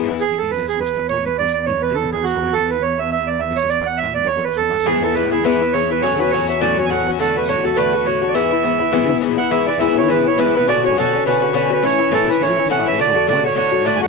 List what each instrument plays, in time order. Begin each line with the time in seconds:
Already playing: cello E2
0.09 bouzouki E3 B3 E4
0.21 cello E2, accordion G#4
0.38 accordion A4
0.51 accordion B4
0.69 accordion G#4
0.80 accordion B4
1.09 accordion C#5
1.26 accordion B4
1.39 accordion D5
1.54 accordion D5
1.66 accordion C#5
1.82 accordion B4
1.94 accordion A4
2.12 accordion G#4
2.24 accordion F#4
2.53 accordion A4
2.71 accordion B4
2.82 accordion C#5
2.99 accordion E5
3.12 accordion E5
3.27 accordion D5
3.40 accordion E5
3.56 accordion C#5
3.70 accordion D5
3.86 accordion F#5
3.98 accordion E5
4.14 accordion D5
4.27 accordion C#5
4.44 accordion B4
4.57 accordion A4
4.85 cello E2, bouzouki G#2 E3 B3 E4, accordion G#4
5.02 bouzouki E3 B3 E4, accordion A4
5.14 bouzouki G#2 E3 B3 E4, accordion B4
5.31 bouzouki E3 B3 E4, accordion G#4
5.44 bouzouki G#2 E3 B3 E4, accordion B4
5.61 bouzouki E3 B3 E4
5.73 bouzouki G#2 E3 B3 E4, accordion C#5
5.90 bouzouki E3 B3 E4, accordion B4
6.02 bouzouki A2 F#3 C#4 F#4, accordion C#5
6.19 bouzouki F#3 C#4 F#4, accordion B4
6.31 bouzouki A2 F#3 C#4 F#4, accordion C#5
6.48 bouzouki F#3 C#4 F#4, accordion E5
6.61 bouzouki A2 F#3 C#4 F#4, accordion D5
6.77 bouzouki F#3 C#4 F#4, accordion C#5
6.86 bouzouki A2, accordion G#5
6.90 bouzouki F#3 C#4 F#4, accordion F#5
7.07 bouzouki F#3 C#4 F#4
7.19 bouzouki A2 D3 A3 F#4, accordion A4
7.36 bouzouki D3 A3 F#4, accordion B4
7.47 bouzouki A2 D3 A3 F#4, accordion C#5
7.64 bouzouki D3 A3 F#4, accordion A4
7.76 bouzouki A2 D3 A3 F#4, accordion B4
7.93 bouzouki D3 A3 F#4
8.05 bouzouki A2 D3 A3 F#4, accordion C#5
8.22 bouzouki D3 A3 F#4
8.28 accordion D5
8.34 bouzouki G#2 E3 B3 E4, accordion E5
8.51 bouzouki E3 B3 E4
8.62 bouzouki G#2 E3 B3 E4
8.79 bouzouki E3 B3 E4
8.92 bouzouki G#2 E3 B3 E4
9.09 bouzouki E3 B3 E4
9.21 bouzouki G#2 E3 B3 E4
9.38 bouzouki E3 B3 E4, accordion F#5
9.51 bouzouki G#2 E3 B3 E4, accordion E5
9.67 bouzouki E3 B3 E4, accordion D5
9.79 bouzouki G#2 E3 B3 E4, accordion E5
9.96 bouzouki E3 B3 E4, accordion C#5
10.08 bouzouki G#2 E3 B3 E4, accordion B4
10.26 bouzouki E3 B3 E4, accordion C#5
10.38 bouzouki G#2 E3 B3 E4, accordion B4
10.55 bouzouki E3 B3 E4, accordion B4
10.68 bouzouki B2 D3 C#4 F#4, accordion D5
10.84 bouzouki D3 C#4 F#4, accordion C#5
10.97 bouzouki B2 D3 C#4 F#4, accordion A4
11.13 bouzouki D3 C#4 F#4
11.26 bouzouki B2 D3 C#4 F#4, accordion B4
11.42 bouzouki D3 C#4 F#4
11.53 bouzouki B2 D3 C#4 F#4, accordion B4
11.70 bouzouki D3 C#4 F#4, accordion B4
11.83 bouzouki A2 E3 C#4 E4, accordion C#5
11.99 bouzouki E3 C#4 E4
12.11 bouzouki A2 E3 C#4 E4, accordion A4
12.29 bouzouki E3 C#4 E4, accordion B4
12.41 bouzouki A2 E3 C#4 E4, accordion C#5
12.57 bouzouki E3 C#4 E4
12.70 bouzouki A2 E3 C#4 E4, accordion F#5
12.86 bouzouki E3 C#4 E4, accordion E5
12.98 bouzouki A2 D3 A3 F#4, accordion D5
13.15 bouzouki D3 A3 F#4
13.27 bouzouki A2 D3 A3 F#4, accordion D5
13.44 bouzouki D3 A3 F#4, accordion C#5
13.55 bouzouki A2 D3 A3 F#4, accordion C#5
13.72 bouzouki D3 A3 F#4
13.85 bouzouki A2 D3 A3 F#4, accordion D5
13.96 accordion G#5
14.01 bouzouki D3 A3 F#4, accordion F#5